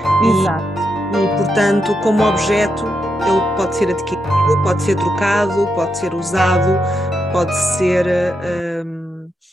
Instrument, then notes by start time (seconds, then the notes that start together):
harp
Already playing: A#3 F4 A#4 F5 G5 A#5
0.03 G1 G2 C6
0.24 D3
0.39 A#3
0.59 D4
0.76 F4 A#5
0.96 D4
1.13 A#3 A#4 D5 F5
1.31 D3
1.48 A#3 G5
1.67 D4
1.83 F4 A5
2.01 A#3
2.17 D#1 D#2 C5 D#5 G5
2.35 A#2
2.53 A#3
2.68 C4
2.86 F4
3.03 A#4
3.19 F4 F5 G5 A#5
3.36 C4
3.57 F4
3.74 A#4
3.93 F4
4.10 A#3
4.24 G1 G2
4.30 C6
4.44 D3
4.63 G3
4.80 A#3
4.97 F4 A#5
5.15 G4
5.33 A#4
5.49 F5
5.66 A#4
5.84 G4
6.01 F4
6.18 G3
6.35 F#1 F#2 B4 C#5 F#5
6.55 C#3
6.74 G#3
6.92 B3
7.12 E4 E5
7.30 G#4
7.48 E4 D#5
7.68 B3
7.87 E4
8.08 G#4
8.26 E4
8.46 G#3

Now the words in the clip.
Exato. E, e, portanto, como objeto, ele pode ser adquirido, pode ser trocado, pode ser usado, pode ser um,